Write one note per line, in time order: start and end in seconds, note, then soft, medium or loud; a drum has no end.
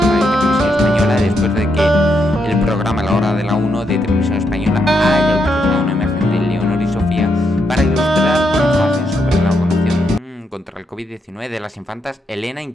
0.00 0.56 D2 medium
0.00 0.77 D3 medium
0.00 0.26 G#3 medium
0.00 0.27 C4 medium
0.00 0.23 F4 loud
0.00 0.27 F4 medium
0.00 kick medium
0.00 cross-stick medium
0.00 closed hi-hat medium
0.21 0.62 C4 medium
0.21 closed hi-hat soft
0.40 0.66 G#3 medium
0.40 0.67 C4 medium
0.40 0.67 F4 medium
0.40 closed hi-hat soft
0.59 0.77 F2 medium
0.59 1.18 D4 medium
0.59 kick medium
0.59 cross-stick medium
0.59 closed hi-hat soft
0.79 0.97 A#1 medium
0.79 1.54 A#2 medium
0.79 0.90 G#3 medium
0.79 0.90 D4 medium
0.79 0.91 F#4 medium
0.79 kick medium
0.79 closed hi-hat medium
0.98 1.16 G#2 medium
0.98 1.34 G#3 medium
0.98 1.34 D4 medium
0.98 1.34 F#4 medium
0.98 closed hi-hat soft
1.17 1.35 F#2 medium
1.17 cross-stick medium
1.17 closed hi-hat soft
1.36 1.54 E2 medium
1.36 1.92 G3 medium
1.36 1.93 D4 medium
1.36 1.93 F4 medium
1.36 closed hi-hat soft
1.55 2.30 D#2 loud
1.55 2.31 D#3 medium
1.78 2.38 D4 medium
1.94 2.33 G3 medium
1.94 2.33 D4 medium
1.94 2.33 F4 medium
2.33 2.51 A#1 medium
2.33 3.09 A#2 medium
2.33 2.74 A#3 medium
2.52 2.89 A#1 medium
2.52 3.07 G3 medium
2.52 3.08 D4 medium
2.52 3.08 F4 medium
2.90 3.09 D#2 medium
3.10 3.84 A#1 medium
3.10 3.86 A#2 medium
3.10 3.36 G#3 medium
3.10 3.36 C#4 soft
3.10 3.36 E4 medium
3.50 3.76 G#3 medium
3.50 3.76 C#4 medium
3.50 3.76 E4 medium
3.88 4.06 A1 medium
3.88 4.64 A2 medium
3.88 4.00 G3 soft
3.88 4.00 B3 medium
3.88 4.00 C#4 medium
4.08 4.44 E2 medium
4.08 4.63 G3 medium
4.08 4.63 B3 medium
4.08 4.63 C#4 medium
4.47 4.65 A1 medium
4.66 5.40 G#1 loud
4.66 5.41 G#2 medium
4.66 4.91 F#3 medium
4.66 4.91 B3 medium
4.66 4.91 C#4 medium
4.87 5.48 D#4 loud
5.04 5.43 F#3 medium
5.04 5.43 B3 medium
5.04 5.43 C#4 medium
5.44 5.62 D#2 medium
5.44 6.19 D#3 medium
5.44 5.84 C#4 medium
5.63 5.99 D#2 medium
5.63 6.18 F#3 medium
5.63 6.18 B3 medium
5.63 6.19 C#4 medium
6.02 6.20 F2 medium
6.21 6.94 A#1 loud
6.21 6.97 A#2 medium
6.21 6.57 G#3 medium
6.21 6.57 D4 medium
6.21 6.57 F4 medium
6.60 6.99 G#3 medium
6.60 6.99 D4 soft
6.60 6.99 F4 medium
6.99 7.17 F2 medium
6.99 7.75 F3 medium
7.17 7.54 F2 medium
7.17 7.73 G#3 medium
7.17 7.73 D4 medium
7.17 7.74 F4 medium
7.58 7.75 A#1 medium
7.76 8.50 D#2 loud
7.76 8.52 D#3 medium
7.76 8.01 G3 medium
7.76 8.01 C4 medium
7.76 8.02 F4 medium
7.76 kick medium
7.76 closed hi-hat medium
7.96 8.60 D#4 medium
7.96 cross-stick medium
7.96 closed hi-hat soft
8.15 8.41 G3 medium
8.15 8.42 C4 medium
8.15 8.41 F4 medium
8.15 closed hi-hat soft
8.35 kick soft
8.35 closed hi-hat soft
8.53 8.72 C2 medium
8.53 9.29 C3 medium
8.53 8.70 D#3 medium
8.53 8.70 A#3 medium
8.53 8.70 D4 medium
8.53 kick medium
8.53 cross-stick medium
8.53 closed hi-hat medium
8.59 8.95 D4 medium
8.72 9.09 G2 medium
8.72 9.28 D#3 medium
8.72 9.28 A#3 medium
8.72 9.28 D4 medium
8.72 closed hi-hat soft
8.93 closed hi-hat soft
9.12 9.30 C2 medium
9.12 kick soft
9.12 closed hi-hat soft
9.31 10.05 F2 loud
9.31 10.07 F3 medium
9.31 9.56 G#3 medium
9.31 9.57 D#4 medium
9.31 9.56 G4 medium
9.31 kick medium
9.31 cross-stick medium
9.31 closed hi-hat medium
9.51 closed hi-hat soft
9.70 10.07 G#3 medium
9.70 10.07 D#4 medium
9.70 10.08 G4 medium
9.70 closed hi-hat soft
9.90 kick soft
9.90 cross-stick medium
9.90 closed hi-hat soft
10.09 10.18 A#1 medium
10.09 10.18 A#2 medium
10.09 10.18 G#3 medium
10.09 10.18 D4 medium
10.09 10.18 F#4 medium
10.09 kick medium
10.09 closed hi-hat medium